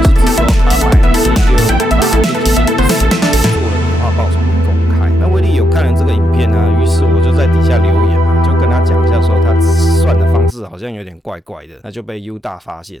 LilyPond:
<<
  \new Staff \with { instrumentName = "Supersaw synth" } { \time 4/4 \key e \minor \tempo 4 = 137 e''16 a'16 a'16 e''16 a'16 a'16 e''16 a'16 a'16 e''16 a'16 a'16 fis''16 a'16 a'16 g''16 | a'16 e''16 a'16 a'16 e''16 a'16 a'16 e''16 a'16 c''16 a'16 a'16 r16 a'16 a'16 a'16 | r1 | r1 |
r1 | r1 | }
  \new Staff \with { instrumentName = "Synth pluck" } { \time 4/4 \key e \minor e'16 r16 g'16 e'16 e''16 b'16 r16 b16 e'16 b16 e'16 r16 e''16 d'16 a'16 e'16 | e'16 r16 g'16 e'16 e''16 b'16 r16 b16 e'16 b16 e'16 r16 e''16 d'16 a'16 e'16 | r1 | r1 |
r1 | r1 | }
  \new Staff \with { instrumentName = "Ambient pad" } { \time 4/4 \key e \minor <c a b>1~ | <c a b>1 | <e e' g' b'>1~ | <e e' g' b'>1~ |
<e e' g' b'>1~ | <e e' g' b'>1 | }
  \new Staff \with { instrumentName = "Analog synth bass" } { \clef bass \time 4/4 \key e \minor r16 a,,16 r16 a,,16 r8 a,,16 a,,16 r16 a,,16 r16 a,,16 r8 a,16 a,,16 | r16 a,,16 r16 a,,16 r8 a,,16 a,,16 r16 g,,16 r16 a,,16 r8 a,,16 a,16 | e,1~ | e,1~ |
e,1~ | e,1 | }
  \new DrumStaff \with { instrumentName = "Drums" } \drummode { \time 4/4 <hh bd>16 hh16 hho16 hh16 <hh bd sn>16 hh16 hho16 hh16 <hh bd>16 hh16 hho16 hh16 <hh bd sn>16 hh16 hho16 hh16 | hh16 hh16 hho16 hh16 <hh sn>16 hh16 hho16 hh16 hh16 hh16 <hho sn>16 hh16 <hh sn>16 <hh sn>16 hho16 <hh sn>16 | r4 r4 r4 r4 | r4 r4 r4 r4 |
r4 r4 r4 r4 | r4 r4 r4 r4 | }
>>